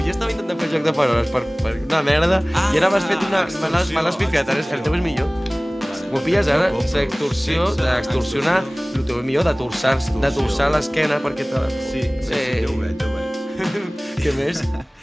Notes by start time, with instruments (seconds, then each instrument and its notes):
Already playing: sub bass A1, vibraphone A3 C4 E4 G4 B4, tenor saxophone G4
0.27 vibraphone A3 B3 E4 G4 B4, tenor saxophone E4, closed hi-hat
0.34 vibraphone C4
0.60 tenor saxophone D4, snare, clap, closed hi-hat
0.93 tenor saxophone C4, open hi-hat
1.13 kick
1.26 closed hi-hat
1.45 sub bass G1
1.59 sub bass G1, kick, closed hi-hat
1.91 snare, clap, closed hi-hat
2.09 kick
2.22 sub bass D2, vibraphone A3 D4 E4 F4 C5, closed hi-hat
2.56 tenor saxophone C4, kick, closed hi-hat
2.87 vibraphone A3 D4 E4 F4 C5, closed hi-hat
3.21 snare, clap, closed hi-hat
3.54 tenor saxophone D4, open hi-hat
3.74 kick
3.87 closed hi-hat
4.19 vibraphone A5, kick, closed hi-hat
4.31 vibraphone G5
4.52 vibraphone F5, snare, clap, closed hi-hat
4.74 vibraphone E5
4.82 vibraphone A3 D4 E4 F4 C5, kick, closed hi-hat
4.86 sub bass A#1
4.96 vibraphone D5
5.14 sub bass A1, vibraphone A3 C4 E4 G4 B4, tenor saxophone G4, kick, closed hi-hat
5.48 vibraphone A3 B3 E4 G4 B4, tenor saxophone E4, closed hi-hat
5.56 vibraphone C4
5.82 tenor saxophone D4, snare, clap, closed hi-hat
6.15 tenor saxophone C4, open hi-hat
6.34 kick
6.48 closed hi-hat
6.66 sub bass G1
6.80 sub bass G1, kick, closed hi-hat
7.12 snare, clap, closed hi-hat
7.31 kick
7.43 sub bass D2, vibraphone A3 D4 E4 F4 C5, closed hi-hat
7.78 tenor saxophone C4, kick, closed hi-hat
8.09 vibraphone A3 D4 E4 F4 C5, kick, closed hi-hat
8.43 snare, clap, closed hi-hat
8.77 tenor saxophone D4, open hi-hat
8.95 kick
9.09 closed hi-hat
9.41 vibraphone A5, kick, closed hi-hat
9.52 vibraphone G5
9.73 vibraphone F5, snare, clap, closed hi-hat
9.92 vibraphone E5, kick, closed hi-hat
10.03 vibraphone A3 D4 E4 F4 C5, closed hi-hat
10.07 sub bass A#1, kick
10.17 vibraphone D5
10.36 sub bass A1, vibraphone A3 C4 E4 G4 B4, tenor saxophone G4, kick, closed hi-hat
10.70 vibraphone A3 B3 E4 G4 B4, tenor saxophone E4, closed hi-hat
10.78 vibraphone C4
11.04 tenor saxophone D4, snare, clap, closed hi-hat
11.36 tenor saxophone C4, open hi-hat
11.56 kick
11.70 closed hi-hat
11.88 sub bass G1
12.02 sub bass G1, kick, closed hi-hat
12.34 snare, clap, closed hi-hat
12.53 kick
12.65 sub bass D2, vibraphone A3 D4 E4 F4 C5, closed hi-hat
13.00 tenor saxophone C4, kick, closed hi-hat
13.31 vibraphone A3 D4 E4 F4 C5, closed hi-hat
13.65 snare, clap, closed hi-hat
13.97 tenor saxophone D4, open hi-hat
14.17 kick
14.31 closed hi-hat
14.63 vibraphone A5, kick, closed hi-hat
14.74 vibraphone G5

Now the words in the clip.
Jo estava intentant fer joc de paraules per, per una merda Ah, i ara m'has fet una... Me l'has pifiat, ara el teu és millor. Vale, Ho pilles ara? no. Sextorsió, d'extorsionar, el teu és millor, de torçar l'esquena perquè te la... Sí, sí, sí, jo ho veig, jo ho veig. Què més?